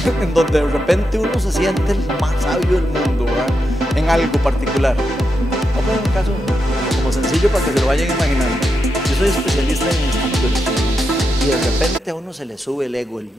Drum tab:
HH |----------------|----------------|----------------|----------------|
SD |----------------|----------------|----------------|----------------|
BD |o---o---o---o---|o---o---o---o---|o---o---o---o---|o---o---o---o---|

HH |x-xxx-o-x-xxx-x-|x-xxx-o-x-xxx-x-|x-xxx-o-x-xxx-x-|
SD |o---o---o---o---|o---o---o---o---|o-o-o-o-o-o-o-o-|
BD |o---o---o---o---|o---o---o---o---|o---o---o---o---|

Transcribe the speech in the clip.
en donde de repente uno se siente el más sabio del mundo, ¿verdad? En algo particular. Voy a poner un caso eh, como sencillo para que se lo vayan imaginando. Yo soy especialista en estructuras, y de repente a uno se le sube el ego